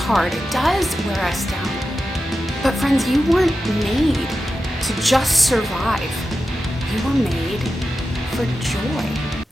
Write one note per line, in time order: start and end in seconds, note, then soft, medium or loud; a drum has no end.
0.00 0.14 C2 medium
0.00 0.13 C3 medium
0.00 0.32 G3 medium
0.00 0.13 G3 medium
0.00 0.31 C4 medium
0.00 0.31 C5 medium
0.15 0.31 G2 medium
0.15 0.32 G3 medium
0.15 0.32 D4 loud
0.15 0.33 G4 loud
0.15 kick loud
0.15 ride medium
0.32 0.63 D2 medium
0.32 0.65 D3 medium
0.32 0.65 A3 medium
0.32 0.65 A3 loud
0.32 0.65 D4 medium
0.32 0.66 D4 loud
0.32 0.65 D5 medium
0.32 snare loud
0.32 ride loud
0.49 ride medium
0.65 0.81 C2 loud
0.65 0.81 C3 loud
0.65 0.82 G3 loud
0.65 0.82 G3 medium
0.65 0.82 C4 medium
0.65 0.82 C4 loud
0.65 0.82 C5 medium
0.65 kick loud
0.65 crash medium
0.80 1.13 E2 loud
0.80 1.15 E3 medium
0.80 1.15 E3 loud
0.80 1.15 B3 medium
0.80 1.15 B3 loud
0.80 1.15 E4 loud
0.80 1.14 B4 medium
0.80 kick loud
0.80 ride medium
0.90 snare soft
0.99 snare loud
0.99 ride loud
1.14 1.31 C2 medium
1.14 1.30 C3 medium
1.14 2.14 G3 medium
1.14 1.31 G3 loud
1.14 2.13 C4 medium
1.14 1.32 C4 loud
1.14 2.14 C5 medium
1.14 kick loud
1.14 crash loud
1.32 1.47 C2 medium
1.32 1.45 C3 medium
1.32 1.46 G3 medium
1.32 kick medium
1.47 1.64 G2 medium
1.47 1.64 G3 medium
1.47 1.65 D4 medium
1.47 1.65 G4 loud
1.47 kick loud
1.47 ride medium
1.64 1.81 C2 loud
1.64 1.80 C3 medium
1.64 1.80 G3 loud
1.64 1.82 C4 loud
1.64 snare loud
1.64 ride loud
1.81 1.97 C2 medium
1.81 1.95 C3 medium
1.81 1.95 G3 medium
1.81 kick loud
1.81 ride medium
1.98 2.14 C2 loud
1.98 2.14 C3 loud
1.98 2.15 G3 loud
1.98 2.15 C4 loud
1.98 kick loud
1.98 ride loud
2.14 2.46 E2 loud
2.14 2.48 E3 medium
2.14 2.49 E3 medium
2.14 2.48 B3 loud
2.14 2.49 B3 medium
2.14 2.49 E4 loud
2.14 2.49 B4 medium
2.14 kick loud
2.14 ride medium
2.32 snare loud
2.32 ride loud
2.49 2.64 C2 medium
2.49 2.65 C3 loud
2.49 2.65 G3 loud
2.49 3.31 G3 medium
2.49 3.32 C4 medium
2.49 2.66 C4 loud
2.49 3.31 C5 medium
2.49 kick loud
2.49 crash loud
2.65 2.81 C2 medium
2.65 2.79 C3 medium
2.65 2.79 G3 medium
2.65 kick medium
2.82 2.98 G2 medium
2.82 2.98 G3 medium
2.82 2.99 D4 loud
2.82 2.99 G4 loud
2.82 kick loud
2.82 ride medium
2.99 3.14 C2 medium
2.99 3.15 C3 loud
2.99 3.15 G3 loud
2.99 3.16 C4 loud
2.99 snare loud
2.99 ride medium
3.15 3.31 C2 medium
3.15 3.29 C3 medium
3.15 3.29 G3 medium
3.15 kick medium
3.15 ride medium
3.32 3.47 E1 loud
3.32 3.49 E2 loud
3.32 3.48 B2 loud
3.32 3.48 E3 loud
3.32 3.49 G3 medium
3.32 3.82 E4 medium
3.32 3.49 B4 medium
3.32 kick loud
3.32 ride loud
3.48 3.79 A1 loud
3.48 3.81 A2 loud
3.48 3.82 E3 loud
3.48 3.82 A3 medium
3.48 3.82 A3 loud
3.48 5.63 E5 medium
3.48 kick loud
3.48 ride medium
3.65 snare loud
3.65 ride loud
3.82 3.97 E1 loud
3.82 3.98 E2 loud
3.82 3.98 B2 loud
3.82 3.99 E3 loud
3.82 4.81 B3 medium
3.82 4.81 G4 medium
3.82 kick loud
3.82 crash loud
3.98 4.14 E1 medium
3.98 4.12 E2 medium
3.98 4.12 B2 medium
3.98 kick medium
4.14 4.31 C2 loud
4.14 4.31 C3 medium
4.14 4.31 G3 loud
4.14 4.31 C4 loud
4.14 kick loud
4.14 ride medium
4.31 4.47 E1 loud
4.31 4.47 E2 loud
4.31 4.48 B2 loud
4.31 4.48 E3 loud
4.31 snare loud
4.31 ride loud
4.48 4.64 E1 medium
4.48 4.62 E2 medium
4.48 4.62 B2 medium
4.48 kick medium
4.48 ride medium
4.64 4.80 E1 loud
4.64 4.81 E2 loud
4.64 4.81 B2 loud
4.64 4.81 E3 loud
4.64 kick loud
4.64 ride loud
4.81 5.12 A1 loud
4.81 5.14 A2 medium
4.81 5.14 E3 loud
4.81 5.15 A3 medium
4.81 5.15 A3 loud
4.81 5.15 E4 medium
4.81 kick loud
4.81 ride medium
4.90 snare soft
4.97 snare loud
4.97 ride loud
5.13 5.30 E1 medium
5.13 5.29 E2 loud
5.13 5.30 B2 loud
5.13 5.31 E3 loud
5.13 5.64 B3 medium
5.13 5.97 G4 medium
5.13 kick loud
5.13 ride medium
5.30 5.47 E1 medium
5.30 5.44 E2 medium
5.30 5.45 B2 medium
5.30 kick medium
5.30 ride loud
5.47 5.64 C2 medium
5.47 5.65 C3 medium
5.47 5.64 G3 loud
5.47 5.65 C4 loud
5.47 kick loud
5.47 ride medium
5.64 5.96 G1 loud
5.64 5.97 G2 loud
5.64 5.98 D3 loud
5.64 5.98 G3 loud
5.64 5.98 D4 medium
5.64 5.98 G5 medium
5.64 snare medium
5.80 floor tom medium
5.97 6.12 E1 medium
5.97 6.13 E2 medium
5.97 6.13 B2 loud
5.97 6.14 E3 loud
5.97 kick loud
5.97 crash loud
5.97 crash medium
6.14 6.29 E1 medium
6.14 6.30 E2 medium
6.14 6.30 B2 medium
6.14 crash medium
6.31 6.60 E1 loud
6.31 6.47 E2 medium
6.31 6.47 B2 medium
6.31 snare loud
6.31 crash medium
6.48 6.64 E2 medium
6.48 6.65 B2 loud
6.48 6.65 E3 loud
6.48 kick medium
6.48 crash medium
6.64 6.79 E1 medium
6.64 6.80 E2 medium
6.64 6.80 B2 medium
6.64 kick loud
6.64 crash medium
6.81 6.96 E1 medium
6.81 6.97 E2 medium
6.81 6.98 B2 loud
6.81 6.98 E3 loud
6.81 kick medium
6.81 crash medium
6.98 7.13 E1 loud
6.98 7.13 E2 medium
6.98 7.13 B2 medium
6.98 snare loud
6.98 crash medium
7.15 7.30 E1 medium
7.15 7.29 E2 medium
7.15 7.30 B2 medium
7.15 crash medium
7.31 7.46 E1 loud
7.31 7.46 E2 loud
7.31 7.47 B2 loud
7.31 7.48 E3 loud
7.31 kick loud
7.31 crash medium
7.47 7.63 E1 medium
7.47 7.63 E2 medium
7.47 7.63 B2 medium
7.47 crash medium
7.58 snare soft
7.65 7.80 E1 loud
7.65 7.80 E2 medium
7.65 7.80 B2 medium
7.65 snare loud
7.65 crash medium
7.81 7.96 E1 medium
7.81 7.97 E2 loud
7.81 7.97 B2 loud
7.81 7.98 E3 loud
7.81 kick medium
7.81 crash medium
7.98 8.13 E1 loud
7.98 8.14 E2 medium
7.98 8.13 B2 medium
7.98 kick loud
7.98 crash medium
8.15 8.30 E1 medium
8.15 8.31 E2 medium
8.15 8.32 B2 loud
8.15 8.32 E3 medium
8.15 kick medium
8.15 crash medium
8.31 8.46 E1 medium
8.31 8.47 E2 medium
8.31 8.47 B2 medium
8.31 snare loud
8.31 crash medium
8.48 8.63 C2 medium
8.48 8.64 E2 medium
8.48 8.64 B2 medium
8.48 crash medium
8.65 8.80 D2 loud
8.65 8.81 D3 loud
8.65 8.82 A3 loud
8.65 8.82 D4 loud
8.65 kick loud
8.65 crash medium
8.82 8.96 D2 loud
8.82 8.97 D3 medium
8.82 8.97 A3 medium
8.82 crash medium
8.92 snare soft
8.99 9.28 D2 loud
8.99 9.14 D3 medium
8.99 9.14 A3 medium
8.99 snare loud
8.99 crash medium
9.16 9.31 D3 medium
9.16 9.32 A3 loud
9.16 9.32 D4 loud
9.16 kick medium
9.16 crash medium
9.32 9.44 D2 loud
9.32 9.44 D3 medium
9.32 9.44 A3 medium
9.32 kick loud
9.32 crash medium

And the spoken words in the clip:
hard, it does wear us down. But, friends, you weren't made to just survive, you were made for joy.